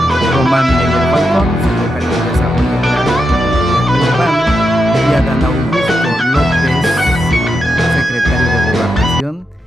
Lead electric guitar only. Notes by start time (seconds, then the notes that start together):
0.11 B4
0.32 G4
0.45 E4
2.83 D4
2.96 G4
3.08 B4
3.19 D5
3.88 B4
4.14 G4
4.27 E4
5.73 C#5
5.88 F#5
6.04 A5
6.19 F#5
6.34 E5
6.52 G#5
6.68 B5
6.84 G#5
6.98 F#5
7.15 B5
7.32 C#6
7.47 B5
7.61 G#5
7.79 G#5
8.97 B5